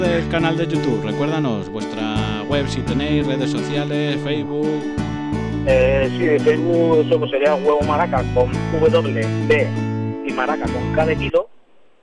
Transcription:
<<
  \new Staff \with { instrumentName = "Steel-string acoustic guitar" } { \time 4/4 \key d \major \tempo 4 = 85 <d a d' fis' a'>8 <a d' fis' a'>16 <d' fis' a'>16 <d a d' fis' a'>16 <d' fis' a'>16 <a d' fis' a'>16 <d' fis' a'>8. <a d' fis' a'>16 <d' fis' a'>16 <d a d' fis' a'>8 <a d' fis' a'>8 | <d a d' fis' a'>8 <a d' fis' a'>16 <d' fis' a'>16 <d a d' fis' a'>16 <d' fis' a'>16 <a d' fis' a'>16 <d' fis' a'>8. <a d' fis' a'>16 <d' fis' a'>16 <d a d' fis' a'>8 <a d' fis' a'>16 <d' fis' a'>16 | <b, fis d' fis' b'>8 <fis d' fis' b'>16 <d' fis' b'>16 <b, fis d' fis' b'>16 <d' fis' b'>16 <fis d' fis' b'>16 <d' fis' b'>8. <fis d' fis' b'>16 <d' fis' b'>16 <b, fis d' fis' b'>8 <fis d' fis' b'>8 | <a, e a cis' e' a'>8 <a cis' e' a'>16 <a cis' e' a'>16 <a, e a cis' e' a'>16 <a cis' e' a'>16 <a cis' e' a'>16 <a cis' e' a'>8. <a cis' e' a'>16 <a cis' e' a'>16 <a, e a cis' e' a'>8 <a cis' e' a'>16 <a cis' e' a'>16 | }
  \new Staff \with { instrumentName = "Picked electric bass" } { \clef bass \time 4/4 \key d \major d,8 d2 r8 a,,16 r16 a,,8 | d,8 d2 r8 a,,16 r16 a,,8 | b,,8 b,2 r8 fis,16 r16 gis,,8 | a,,8 a,2 r8 e,16 a,,16 b,,16 cis,16 | }
>>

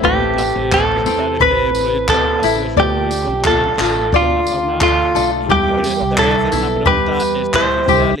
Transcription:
<<
  \new Staff \with { instrumentName = "Clean electric guitar" } { \time 4/4 \key e \phrygian \tempo 4 = 88 g'4 a'4 b'4 a'8. r16 | g'4 a'4 f'4 f'8. r16 | g'4 a'4 b'4 c''8. r16 | }
  \new Staff \with { instrumentName = "Ukulele" } { \time 4/4 \key e \phrygian b'4 c'8 c'8 b'4 c'8 e'8 | d''4 f'8 f'8 d''4 f'8 a'8 | g'4 e'8 e'8 g'4 e'8 g'8 | }
  \new Staff \with { instrumentName = "Felt piano" } { \time 4/4 \key e \phrygian <a c' e' b'>1 | <a d' f' c'' d''>2.~ <a d' f' c'' d''>8 <a d' f' d''>8 | <g e' g' e''>2.~ <g e' g' e''>8 <c' e' g' e''>8 | }
  \new Staff \with { instrumentName = "Nylon-string guitar" } { \time 4/4 \key e \phrygian a8 c'8 b'8 e'8 c'8 e'8 b'8 e'8 | a8 d'8 a'8 f'8 d'8 f'8 a'8 f'8 | g8 g8 e'8 b8 g4 e'8 g8 | }
  \new Staff \with { instrumentName = "Upright bass" } { \clef bass \time 4/4 \key e \phrygian a,,8. a,,8. e,8 a,,4 d,8 a,,8 | d,8. b,,8. a,,8 d,4. b,,8 | e,8. c,8. b,,8 e,4 d,8 c,8 | }
  \new DrumStaff \with { instrumentName = "Drums" } \drummode { \time 4/4 bd8 tamb8 <hc bd>8 tamb8 bd8 tamb8 <hc bd>8 tamb8 | bd8 tamb8 <hc bd>8 <hc tamb>8 bd8 tamb8 <hc bd>8 tamb8 | bd8 tamb8 <hc bd>8 tamb8 bd8 tamb8 <hc bd>8 <bd tamb>8 | }
>>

